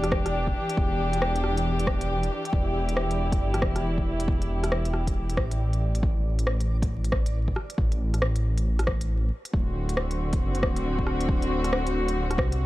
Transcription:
Already playing: E1 E3 D4 G4 D5
0.04 cross-stick, closed hi-hat
0.12 kick, cross-stick
0.26 cross-stick, closed hi-hat
0.47 kick
0.69 closed hi-hat
0.77 E1, kick
1.13 closed hi-hat
1.22 cross-stick
1.36 closed hi-hat
1.44 cross-stick
1.57 closed hi-hat
1.79 closed hi-hat
1.87 kick, cross-stick
2.01 closed hi-hat
2.23 closed hi-hat
2.45 closed hi-hat
2.53 E1 E4, kick
2.89 closed hi-hat
2.97 cross-stick
3.11 closed hi-hat
3.32 kick, closed hi-hat
3.41 G1
3.54 cross-stick, closed hi-hat
3.62 E1, kick, cross-stick
3.76 cross-stick, closed hi-hat
3.98 kick
4.20 closed hi-hat
4.28 E1, kick
4.42 closed hi-hat
4.64 cross-stick, closed hi-hat
4.72 cross-stick
4.85 closed hi-hat
4.94 cross-stick
5.07 kick, closed hi-hat
5.30 closed hi-hat
5.37 A1, kick, cross-stick
5.51 closed hi-hat
5.73 closed hi-hat
5.95 closed hi-hat
6.03 A1, kick
6.39 closed hi-hat
6.47 cross-stick
6.60 closed hi-hat
6.82 kick, closed hi-hat
7.04 closed hi-hat
7.12 kick, cross-stick
7.26 closed hi-hat
7.48 kick
7.56 cross-stick
7.70 closed hi-hat
7.78 A1, kick
7.92 closed hi-hat
8.14 cross-stick, closed hi-hat
8.22 cross-stick
8.36 closed hi-hat
8.58 closed hi-hat
8.79 cross-stick, closed hi-hat
8.87 kick, cross-stick
9.01 closed hi-hat
9.45 closed hi-hat
9.54 D1 D3 C4 F#4, kick
9.89 closed hi-hat
9.97 cross-stick
10.11 closed hi-hat
10.33 kick, closed hi-hat
10.41 F#1
10.55 closed hi-hat
10.63 D1, kick, cross-stick
10.76 closed hi-hat
10.99 kick
11.07 cross-stick
11.21 closed hi-hat
11.29 D1, kick
11.42 closed hi-hat
11.64 cross-stick, closed hi-hat
11.73 cross-stick
11.87 closed hi-hat
12.08 closed hi-hat
12.31 cross-stick, closed hi-hat
12.38 C2, kick, cross-stick
12.52 closed hi-hat

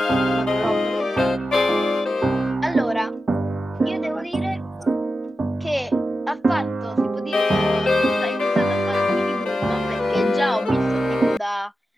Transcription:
Already playing: D#4 G#4 C5 F5
0.09 C2 C3
0.47 C4 F4 G#4 D#5
0.62 G#3 D#4 F4
0.99 A#3 D#4 G4 D5
1.16 C2 G#3 D#4 F4 C5
1.51 C4 F4 G#4 D5
1.68 G#3 D#4 F4
2.05 A#3 D#4 G4 C5
2.22 C2 C3
2.75 A#3 C4 D#4
3.28 G1 G2
3.80 A#3 C4 D#4
4.33 G1
4.86 A#3 C4 D#4
5.39 G1
5.92 A#3 C4 D#4
6.45 G#2 C4
6.97 G#3 C4 G4
7.33 C4 G4 G#4 D#5
7.50 D#2 G3
7.86 G#3 D#4 G4 C5
8.03 G#3 C4 G4
8.39 B3 F4 G4 D5
8.56 G2
8.92 B3 F4 G4 D5
9.08 G3 B3 F4
9.46 G3 D4 F4 C5
9.62 D2
9.99 G3 D4 F4 B4
10.15 G3 B3 F4
10.52 G#3 D4 F4 C5
10.65 C2 C3 A4
10.70 G3 C4 D#4 A#4
11.21 A#3 C4 D#4

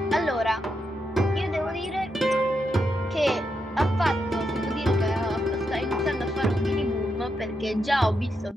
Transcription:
Already playing: D2 G4
0.11 A4
0.64 darbuka tek, frame drum
1.16 G4, darbuka dum, frame drum
2.15 D5
2.21 C5
2.49 darbuka ka
2.74 A#4, darbuka dum, frame drum
3.27 A4, darbuka tek, frame drum
3.80 A4, frame drum, darbuka dum
4.06 A#4
4.32 A4, darbuka ka
4.41 A4
4.49 A4
4.56 A4
4.63 A4
4.70 A4
4.86 G4, frame drum, darbuka dum
4.93 G4
5.00 G4
5.08 G4
5.16 G4
5.23 G4
5.30 G4
5.37 G4
5.46 G4
5.54 G4
5.61 G4
5.67 G4
5.75 G4
5.82 G4
5.91 G4, darbuka tek, frame drum
5.99 G4
6.06 G4
6.13 G4
6.20 G4
6.27 G4
6.36 G4
6.43 G4, frame drum, darbuka dum
6.50 G4
6.57 G4
6.65 G4
6.72 G4
7.76 darbuka ka
8.02 darbuka dum, frame drum

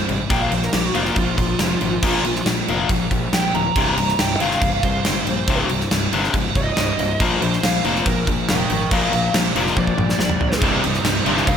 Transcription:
0.09 G#1 C2 G2, crash
0.29 A#1 A#2 F3 A#3 G5, kick, crash
0.42 F5
0.51 A#1 A#2 F3 C5, crash
0.63 A#4, snare
0.73 A#1 A#2 F3 G4, snare, crash
0.85 F#4
0.94 F1 A#2 F3 A#3 F4, crash
1.05 snare
1.16 A#1 A#2 F3 F4, kick, crash
1.37 A#1 A#2 F3, kick, crash
1.59 F1 A#2 F3, snare, crash
1.81 G#1 A#2 F3, crash
2.03 A#1 A#2 F3 A#3, kick, crash
2.25 A#1 A#2 F3, crash
2.36 snare
2.46 A#1 A#2 F3, snare, crash
2.68 F1 A#2 F3 A#3, crash
2.89 A#1 A#2 F3, kick, crash
3.11 A#1 A#2 F3, kick, crash
3.33 A#1 A#2 F3 G5, snare, crash
3.54 D1 A#2 F3 A#5, crash
3.76 C1 C2 G2 C3, kick, crash
3.97 C1 C2 G2 A#5, crash
4.09 snare
4.19 C1 C2 G2 G5, snare, crash
4.40 G1 C2 G2 C3 F5, crash
4.51 snare
4.61 C1 C2 G2, kick, crash
4.83 C2 G2 C5, kick, crash
5.05 G1 C2 G2, snare, crash
5.27 A#1 C2 G2, crash
5.48 C1 C2 G2 C3, kick, crash
5.69 C1 C2 G2, crash
5.81 snare
5.91 C1 C2 G2, snare, crash
6.13 G1 C2 G2 C3, crash
6.24 snare
6.33 C1 C2 G2, kick, crash
6.55 C1 C2 G2 D#5, kick, crash
6.76 C1 C2 G2, snare, crash
6.98 C1 C2 G2, crash
7.20 A#1 A#2 F3 A#3, kick, crash
7.40 A#1 A#2 F3 C5, crash
7.53 snare
7.63 A#1 A#2 F3 F5, snare, crash
7.84 F1 A#2 F3 A#3 C5, crash
7.95 snare
8.06 A#1 A#2 F3 A#4, kick, crash
8.27 A#1 A#2 F3, kick, crash
8.48 F1 A#2 F3 A#4 G5, snare, crash
8.70 G#1 A#2 F3 A#4 G5, crash
8.91 A#1 A#2 F3 A#3 D5 F5, kick, crash
9.12 A#1 A#2 F3 D5 F5, crash
9.34 A#1 A#2 F3 G4 C5, snare, crash
9.55 F1 A#2 F3 A#3 G4 C5, crash
9.67 snare
9.76 A#1 A#2 F3 D5, kick, high tom
9.87 kick
9.98 A#1 A#2 F3, mid tom
10.09 snare
10.19 A#1 A#2 F3, snare
10.29 mid tom
10.40 A#1 A#2 F3, floor tom
10.52 snare
10.62 C1 C2 G2 C3 G3 D#4, kick, crash
10.84 C1 C2 G2, crash
10.94 snare
11.04 C1 C2 G2, snare, crash
11.25 G1 C2 G2 C3, crash
11.37 snare
11.47 C1 C2 G2 C3 G3 D#4 F5, kick, crash

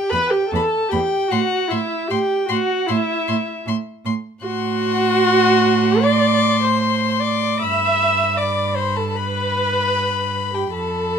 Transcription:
Already playing: G4 G5
0.10 E2 B4 B5
0.30 G4 G5
0.49 A4 A5
0.53 E2 B5
0.89 G4 G5 B5
0.93 E2
1.28 F#4 F#5
1.32 A2 C6
1.68 A2 E4 E5 C6
2.07 A2 G4 G5 C6
2.48 A2 F#4 F#5 C6
2.86 A2 E4 C6
2.90 E5
3.28 A2 C6
3.66 A2 C6
4.05 A2 C6
4.42 A2 F#4 F#5 C6
6.02 D5 C6 D6
6.63 C5 C6
7.20 D5 D6
7.60 G2 E5 B5 E6
8.36 D5 B5 D6
8.77 C5 C6
8.96 A4 A5
9.15 B4 B5
10.54 G4 G5
10.72 F2 A4 A5 B5

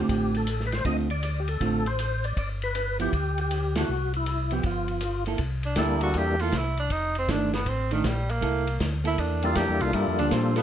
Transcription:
Already playing: D3 A3
0.00 C4 F4 G4
0.09 A1, kick, ride
0.34 A4, ride
0.47 hi-hat pedal, ride
0.60 snare
0.67 B4
0.72 C5, snare, ride
0.85 D2 D3 A3 C4 F4 D#5, kick, ride
1.10 D5, ride
1.23 hi-hat pedal, ride
1.40 G4
1.48 A4, ride
1.60 A1 D3 A3 C4 F4, kick, ride
1.86 C5, ride
1.99 hi-hat pedal, ride
2.24 D5, ride
2.36 G1 D5, kick, ride
2.62 B4, ride
2.75 hi-hat pedal, ride
2.99 F3 B3 E4 G4, ride
3.13 D2, kick, ride
3.38 G4, ride
3.51 hi-hat pedal, ride
3.75 A#3 E4 F#4 A4, snare, ride
3.89 C2
4.14 E4, ride
4.26 hi-hat pedal, ride
4.51 F3 B3 G4, ride
4.63 G1 F4, kick, ride
4.88 ride
5.01 hi-hat pedal, ride
5.26 A#3 E4 A4, ride
5.38 C2, kick, ride
5.63 D4, ride
5.76 D2 G3 A#3 D4 E4 A4, kick, snare, hi-hat pedal, ride
5.80 E4
6.01 F#4, ride
6.14 E2, kick, ride
6.18 G4
6.39 A#3 E4 F4 A4, ride
6.52 C2, kick, snare, hi-hat pedal, ride
6.57 E4
6.77 D4, ride
6.90 F1 D#4, kick, ride
7.15 C4, ride
7.28 G1 D#3 A3 D4, kick, snare, hi-hat pedal, ride
7.53 B3, snare, ride
7.66 A1 C4, kick, ride
7.91 D#3 A3 D4, ride
8.04 A#1 G3, kick, snare, hi-hat pedal, ride
8.29 A#3, ride
8.41 C2 A#3 E4 A4, kick, ride
8.67 ride
8.80 D2, kick, snare, hi-hat pedal, ride
9.04 A#3 E4 A4, ride
9.18 E2 D4, kick, ride
9.42 G3 A#3 D4 E4 F4 A4, ride
9.55 F2 G4, kick, snare, hi-hat pedal, ride
9.69 E2
9.80 C2 F4, ride
9.93 G2 G3 A#3 D4 E4 F4 A4, kick, ride
10.07 F2
10.19 D2 F3 A#3 D4, ride
10.31 A#2 C4, kick, snare, hi-hat pedal, ride
10.56 A#3 B3 E4 A4, snare, ride

